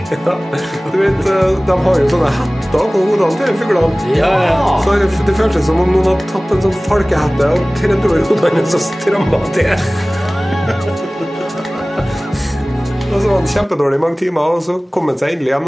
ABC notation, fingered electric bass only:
X:1
M:4/4
L:1/16
Q:"Swing 16ths" 1/4=88
K:F#m
V:1 name="Fingered electric bass" clef=bass
z6 F,,, z C,,2 B,,,4- B,,, F,,, | z6 F,,, z3 F,,,2 C,,4- | C,,4 z2 F,,, z C,,2 B,,,4- B,,, F,,, | z6 F,,, z F,,8 |
z6 F,,, z C,,2 B,,,4- B,,, F,,, |]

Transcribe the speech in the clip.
Ja, du vet, eh, De har jo sånne hetter på hodene til de fuglene. Ja. Så det, det føltes som om noen hadde tatt en sånn falkehette og tredd over hodene hans og stramma til. og så var han kjempedårlig i mange timer, og så kom han seg endelig hjem